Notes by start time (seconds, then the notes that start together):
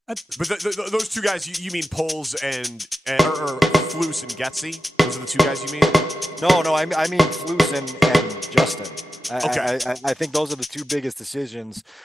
0.17 shaker
0.32 shaker
0.44 shaker
0.60 shaker
0.72 shaker
0.87 shaker
0.99 shaker
1.15 shaker
1.27 shaker
1.42 shaker
1.54 shaker
1.69 shaker
1.82 shaker
1.97 shaker
2.09 shaker
2.24 shaker
2.37 shaker
2.52 shaker
2.64 shaker
2.80 shaker
2.92 shaker
3.07 shaker
3.19 cross-stick, shaker
3.35 shaker
3.47 shaker
3.62 cross-stick, shaker
3.74 cross-stick, shaker
3.90 shaker
4.02 shaker
4.17 shaker
4.29 shaker
4.44 shaker
4.57 shaker
4.72 shaker
4.84 shaker
4.99 cross-stick, shaker
5.12 shaker
5.27 shaker
5.40 cross-stick, shaker
5.55 shaker
5.67 shaker
5.82 cross-stick, shaker
5.94 cross-stick, shaker
6.10 shaker
6.22 shaker
6.37 shaker
6.49 cross-stick, shaker
6.64 shaker
6.77 shaker
6.92 shaker
7.04 shaker
7.20 cross-stick, shaker
7.32 shaker
7.47 shaker
7.60 cross-stick, shaker
7.75 shaker
7.87 shaker
8.02 cross-stick, shaker
8.15 cross-stick, shaker
8.30 shaker
8.42 shaker
8.58 cross-stick, shaker
8.70 shaker
8.85 shaker
8.97 shaker
9.12 shaker
9.24 shaker
9.40 shaker
9.52 shaker
9.67 shaker
9.80 shaker
9.95 shaker
10.07 shaker
10.22 shaker
10.35 shaker
10.50 shaker
10.62 shaker
10.78 shaker
10.90 shaker